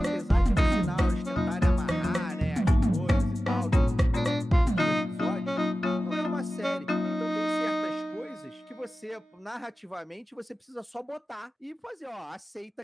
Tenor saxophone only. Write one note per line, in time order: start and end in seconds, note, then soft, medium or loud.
0.06 0.18 D4 medium
0.32 0.44 F4 medium
0.58 0.80 D#4 loud
1.00 1.08 D#4 medium
1.26 1.35 C#4 medium
1.37 1.50 D#4 medium
1.63 1.76 C#4 medium
1.90 2.02 D#4 medium
3.10 3.19 C#4 medium
3.48 3.60 B3 medium
3.74 3.86 C#4 medium
4.15 4.24 D4 medium
4.26 4.39 D4 medium
4.53 4.65 F4 medium
4.79 5.01 D#4 loud
5.21 5.30 D#4 medium
5.47 5.56 C#4 medium
5.58 5.70 D#4 medium
5.84 5.97 C#4 medium
6.10 6.23 D#4 medium
6.63 6.76 C#4 medium
6.89 8.43 D#4 loud